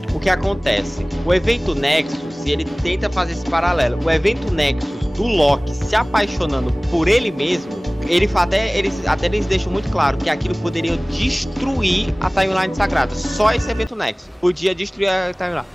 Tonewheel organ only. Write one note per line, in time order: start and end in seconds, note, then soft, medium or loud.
0.08 0.57 E3 medium
0.08 0.58 B3 medium
0.08 0.58 D4 medium
0.12 0.59 G#4 medium
0.59 2.74 E3 medium
0.59 2.75 B3 medium
0.64 2.76 D4 medium
0.64 2.78 G#4 medium
2.77 3.27 F#3 medium
2.77 3.27 B3 medium
2.77 3.28 D4 medium
2.81 3.29 A4 medium
3.28 5.43 F#3 medium
3.28 5.45 B3 medium
3.34 5.46 D4 medium
3.34 5.47 A4 medium
5.47 5.96 F#3 medium
5.47 5.97 B3 medium
5.47 5.98 D4 medium
5.51 5.99 A4 medium
5.98 8.13 F#3 medium
5.98 8.14 B3 medium
6.04 8.16 D4 medium
6.04 8.17 A4 medium
8.16 8.66 F#3 medium
8.16 8.67 C#4 medium
8.16 8.67 E4 medium
8.20 8.68 A4 medium
8.68 10.83 F#3 medium
8.68 10.84 C#4 medium
8.73 10.86 E4 medium
8.73 10.87 A4 medium
10.86 11.36 E3 medium
10.86 11.37 B3 medium
10.86 11.37 D4 medium
10.91 11.38 G#4 medium
11.37 12.52 E3 medium
11.37 12.53 B3 medium
11.43 12.55 D4 medium
11.43 12.56 G#4 medium
12.55 13.20 E3 medium
12.55 13.20 B3 medium
12.55 13.21 D4 medium
12.59 13.22 B4 loud
13.22 13.53 E3 medium
13.22 13.54 B3 medium
13.22 13.55 D4 medium
13.26 13.55 C#5 medium
13.56 13.87 F#3 medium
13.56 13.87 B3 medium
13.56 13.87 D4 medium
13.60 13.87 A4 medium